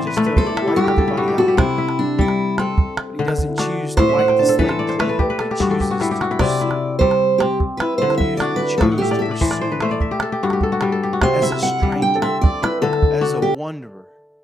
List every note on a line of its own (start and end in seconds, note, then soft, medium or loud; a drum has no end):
0.00 0.42 A2 medium
0.00 0.42 E3 medium
0.00 0.43 D4 medium
0.00 0.22 F#4 medium
0.00 0.32 C5 medium
0.00 0.46 D5 medium
0.00 0.56 E5 medium
0.00 0.42 F#5 medium
0.07 0.26 B4 medium
0.17 2.16 A3 medium
0.17 0.97 A4 medium
0.17 calabash click medium
0.26 1.49 B4 medium
0.36 0.76 A4 medium
0.36 1.55 C5 medium
0.36 calabash thump medium
0.47 1.57 D5 medium
0.57 1.60 E5 medium
0.57 calabash click medium
0.68 1.07 E4 medium
0.76 1.62 G2 medium
0.76 1.17 F#4 medium
0.76 1.33 G4 loud
0.87 1.24 G4 medium
0.87 calabash click medium
0.97 1.38 A4 medium
0.97 calabash thump medium
1.08 1.78 E4 medium
1.17 1.62 G3 medium
1.17 1.54 F#4 medium
1.28 1.48 G4 medium
1.38 1.58 F#4 medium
1.38 2.70 A4 medium
1.48 2.89 G4 medium
1.57 2.83 C3 medium
1.57 2.58 C4 medium
1.57 1.99 E4 medium
1.57 calabash thump medium
1.57 calabash click medium
1.78 3.35 E4 medium
1.78 calabash click soft
1.89 calabash click medium
1.99 2.19 D4 medium
2.19 2.83 G3 medium
2.19 2.59 E4 medium
2.19 calabash thump medium
2.28 calabash click medium
2.58 4.39 C4 medium
2.58 2.96 A4 medium
2.58 calabash click medium
2.78 calabash thump medium
2.97 calabash click medium
3.19 4.04 D3 medium
3.28 calabash click medium
3.38 calabash thump medium
3.58 5.27 D4 medium
3.58 4.35 F#4 medium
3.58 calabash click medium
3.97 5.24 A2 medium
3.97 4.54 C5 loud
3.97 calabash thump medium
3.97 calabash click medium
4.09 5.12 E5 medium
4.19 5.15 F#5 medium
4.28 5.22 G5 medium
4.28 calabash click soft
4.39 5.26 A5 medium
4.48 5.09 A4 medium
4.48 calabash click soft
4.59 5.24 E3 medium
4.59 4.99 A4 medium
4.59 4.95 B4 medium
4.59 calabash thump medium
4.59 calabash click soft
4.68 4.88 C5 medium
4.68 calabash click medium
4.79 5.90 D5 medium
4.89 5.36 C5 medium
4.89 calabash click soft
4.99 6.99 A3 medium
4.99 5.29 B4 medium
4.99 5.18 B4 medium
4.99 calabash click medium
5.09 5.40 A4 medium
5.19 5.51 G4 medium
5.19 calabash thump medium
5.19 calabash click soft
5.30 6.47 B4 medium
5.39 5.70 A4 medium
5.39 calabash click medium
5.51 5.80 G4 medium
5.51 calabash click soft
5.60 6.45 G2 medium
5.60 5.87 F#4 medium
5.60 calabash thump soft
5.71 7.03 A4 medium
5.80 6.11 G4 medium
5.80 calabash thump soft
5.91 6.17 F#4 medium
6.00 6.45 G3 medium
6.00 6.31 E4 medium
6.00 calabash click soft
6.11 7.53 G4 medium
6.21 7.07 F#4 medium
6.21 calabash click medium
6.31 6.61 E4 medium
6.39 7.66 C3 medium
6.39 7.41 C4 medium
6.39 6.98 D5 medium
6.39 calabash thump medium
6.39 calabash click medium
6.60 7.81 E4 medium
6.60 calabash click soft
6.71 calabash click soft
6.99 7.66 G3 medium
6.99 7.41 C5 medium
6.99 calabash thump medium
7.11 calabash click soft
7.38 9.21 C4 medium
7.38 7.58 G4 medium
7.38 calabash click medium
7.60 calabash thump medium
7.77 7.97 B4 medium
7.77 calabash click medium
7.81 9.38 E4 medium
7.98 8.86 D3 medium
7.98 8.17 C5 medium
8.10 calabash click medium
8.18 8.37 E5 medium
8.18 calabash thump medium
8.37 8.60 D5 medium
8.37 calabash click medium
8.41 10.09 D4 medium
8.41 9.88 F#4 medium
8.56 8.77 B4 medium
8.78 8.84 A4 loud
8.78 calabash thump medium
8.78 calabash click medium
8.82 10.06 A2 medium
8.91 9.88 F#5 medium
8.98 9.20 G4 medium
8.98 9.21 E5 medium
8.98 calabash click soft
9.11 9.31 D5 medium
9.11 calabash click soft
9.19 10.16 A4 medium
9.19 10.01 E5 medium
9.31 9.50 D5 medium
9.41 10.06 E3 medium
9.41 9.61 C5 medium
9.41 calabash thump medium
9.51 9.91 D5 medium
9.51 calabash click soft
9.61 9.82 C5 medium
9.72 10.95 B4 medium
9.80 11.82 A3 medium
9.80 11.01 C5 medium
9.80 calabash click medium
9.91 11.02 D5 medium
10.00 11.05 E5 medium
10.00 calabash thump medium
10.11 10.32 G4 medium
10.20 10.63 A4 medium
10.20 calabash click medium
10.32 10.53 G4 medium
10.43 11.27 G2 medium
10.43 10.72 F#4 medium
10.50 10.78 G4 medium
10.50 calabash click medium
10.61 10.92 A4 medium
10.61 calabash thump medium
10.72 11.09 F#4 medium
10.81 11.27 G3 medium
10.81 11.03 G4 medium
10.81 calabash click medium
10.92 12.24 A4 medium
11.03 12.45 G4 medium
11.13 11.89 F#4 medium
11.22 12.47 C3 medium
11.22 12.22 C4 medium
11.22 11.43 C5 loud
11.22 calabash thump medium
11.22 calabash click medium
11.42 12.62 E4 medium
11.42 11.62 E5 loud
11.42 calabash click soft
11.52 calabash click medium
11.63 12.02 F#5 medium
11.82 12.47 G3 medium
11.82 calabash thump medium
11.92 calabash click soft
12.02 12.22 G5 loud
12.22 13.55 C4 medium
12.22 12.41 E5 loud
12.22 calabash click medium
12.41 12.62 D5 medium
12.41 calabash thump medium
12.62 13.55 E4 medium
12.62 12.81 B4 medium
12.62 calabash click medium
12.82 13.55 D3 medium
12.82 13.38 A4 medium
12.93 calabash click medium
13.02 calabash thump medium
13.21 13.55 D4 medium
13.21 13.55 F#4 medium
13.42 13.55 G4 medium